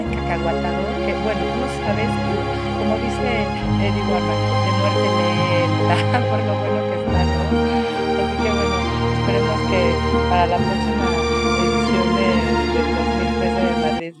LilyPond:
<<
  \new Staff \with { instrumentName = "Violin section" } { \time 4/4 \key ees \major \tempo 4 = 69 f''4 g''4 aes''8 g''4 aes''8 | c'''2.~ c'''8 r8 | bes''8 g''4 d'''8 c'''2 | bes''8 d'''4 c'''8 bes''8 aes''4 g''8 | }
  \new Staff \with { instrumentName = "Violin section" } { \time 4/4 \key ees \major << { f''1 | g''1 | g''1~ | g''4 f''2. | } \\ { aes'1 | aes'1 | bes'1 | bes'1 | } >> }
  \new Staff \with { instrumentName = "Grand piano" } { \time 4/4 \key ees \major des,8 <aes des''>8 <f' des''>8 <aes des''>8 aes,8 <aes des''>8 <f' des''>8 <aes des''>8 | aes,8 <aes c''>8 <c'' g''>8 <aes c''>8 ees8 <aes c''>8 <c'' g''>8 <aes c''>8 | ees,8 <bes bes'>8 <g' bes'>8 <bes bes'>8 bes,8 <bes bes'>8 <g' bes'>8 <bes bes'>8 | d,8 <bes bes'>8 <f' bes'>8 <bes bes'>8 d,8 <bes bes'>8 <f' bes'>8 <bes bes'>8 | }
  \new Staff \with { instrumentName = "Viola section" } { \time 4/4 \key ees \major <des' f'>1 | <c' ees'>1 | <bes ees'>1 | <bes f'>1 | }
  \new Staff \with { instrumentName = "Cello section" } { \clef bass \time 4/4 \key ees \major des,1 | aes,1 | ees,1 | d,1 | }
  \new Staff \with { instrumentName = "Double bass section" } { \clef bass \time 4/4 \key ees \major des,4 r2. | aes,,4 r2. | ees,4 r2. | d,4 r2. | }
>>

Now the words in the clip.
encacahuatado que, bueno, tú no sabes, como dice Eddie Warman, de muerte lenta, por lo bueno que está, ¿no? Así que bueno, esperemos que para la próxima edición de, del 2013 de Madrid